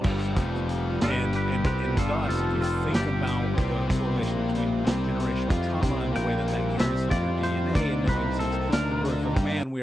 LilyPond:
<<
  \new Staff \with { instrumentName = "Clean electric guitar" } { \time 6/8 \key c \major \tempo 4. = 62 r4. <g' b'>8 <g' b'>8 <g' b'>8 | <f' a'>8 <f' a'>8 <f' a'>8 g'4.~ | g'8 r2 r8 | r8 g''4 e''8 d''8 c''8 |
d''8 b'8 a'8 bes'8 r4 | }
  \new Staff \with { instrumentName = "Overdriven electric guitar" } { \time 6/8 \key c \major <f g b g'>8 <f g b g'>8 <f g b g'>8 <f g b g'>8 <f g b g'>8 <f g b g'>8 | <f g b g'>8 <f g b g'>8 <f g b g'>8 <f g b g'>8 <f g b g'>8 <f g b g'>8 | <g c' e' g'>8 <g c' e' g'>8 <g c' e' g'>8 <g c' e' g'>8 <g c' e' g'>8 <g c' e' g'>8 | <g c' e' g'>8 <g c' e' g'>8 <g c' e' g'>8 <g c' e' g'>8 <g c' e' g'>8 <g c' e' g'>8 |
<ees bes ees' bes'>8 <ees bes ees' bes'>8 <ees bes ees' bes'>8 <ees bes ees' bes'>8 <ees bes ees' bes'>8 <ees bes ees' bes'>8 | }
  \new Staff \with { instrumentName = "Overdriven electric guitar" } { \clef bass \time 6/8 \key c \major <g, g>8 <f, f>4 <g, g>4 <c c'>8 | <g, g>8 <f, f>4 <g, g>4 <c c'>8 | <c c'>8 <bes, bes>4 <c c'>4 <f f'>8 | <c c'>8 <bes, bes>4 <c c'>8 <f f'>4 |
<d d'>8 <c c'>4 <d d'>4 <g g'>8 | }
  \new Staff \with { instrumentName = "Picked electric bass" } { \clef bass \time 6/8 \key c \major g,,8 f,,4 g,,4 c,8 | g,,8 f,,4 g,,4 c,8 | c,8 bes,,4 c,4 f,8 | c,8 bes,,4 c,8 f,4 |
d,8 c,4 d,4 g,8 | }
  \new DrumStaff \with { instrumentName = "Drums" } \drummode { \time 6/8 <cymc bd>8 <hh bd>8 hh8 <hh sn>8 hh8 <hh bd>8 | <hh bd>8 hh8 hh8 <hh sn>8 hh8 <hh bd>8 | <hh bd>8 hh8 hh8 <hh sn>8 hh8 <hh bd>8 | <hh bd>8 hh8 hh8 <hh sn>8 <hh bd>8 hh8 |
<hh bd>8 <hh bd>8 hh8 <hh sn>8 hh8 <hh bd>8 | }
>>